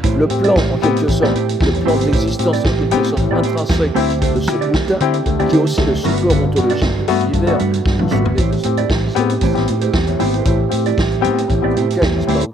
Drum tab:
HH |x-xx--xxx-xx-xox|xxxx--xxx-xx--ox|xxxx-xxxxxxx--ox|x-xx--oxxxxx----|
SD |----o----o--o---|----o-------o---|----o-------o---|----o-------o---|
T1 |----------------|----------------|----------------|-------------o--|
T2 |----------------|----------------|----------------|--------------o-|
FT |----------------|----------------|----------------|---------------o|
BD |o---o---o---o---|o---o---o---o---|o---o---o---o---|o---o---o---o---|

HH |xxxx--xxxxxx-xox|x-xx-xxxx-xx--ox|
SD |----o----o--o---|----o-------o---|
T1 |----------------|----------------|
T2 |----------------|----------------|
FT |----------------|----------------|
BD |o---o---o---o---|o---o---o---o---|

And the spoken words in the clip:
le plan en quelque sorte, le plan d'existence en quelque sorte intrinsèque de ce Bouddha qui est aussi le support ontologique de l'univers. Et vous vous souvenez de ce que disait aussi euh, euh, euh Kukai, n'est-ce pas,